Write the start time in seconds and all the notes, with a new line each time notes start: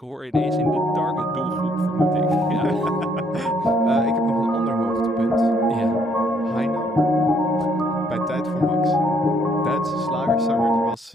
0.34 D#3 F#3 D#4 F#4 C#5 F#5
0.64 D#3 D#4 F#4 D#5 G#5
0.76 A#5
1.18 D#6
1.59 C#6
1.98 D#3 D#4 F#4 C#5 F#5
2.31 G#5
2.61 D#3 D#4 F#4 G#4
2.83 C#6
3.45 A#5
3.64 A#3 F4 A#4 C#5 F5
3.95 A#3 A#4 C#5 G#5
4.07 A#5
4.49 D#6
4.90 C#6
5.30 A#3 A#4 C#5 F5
5.62 G#5
5.73 A#5
5.92 A#3 A#4 C#5 D#5
6.14 C#6
6.76 A#5
6.96 D#3 F#3 D#4 F#4 C#5 F#5
7.27 D#3 D#4 F#4 D#5 G#5
7.38 A#5
7.80 D#6
8.21 C#6
8.60 D#3 D#4 F#4 C#5 F#5
8.93 G#5
9.04 A#5
9.23 D#3 D#4 F#4 G#4
9.45 C#6
10.07 A#5
10.26 A#3 F4 A#4 C#5 F5
10.57 A#3 A#4 C#5 G#5
10.69 A#5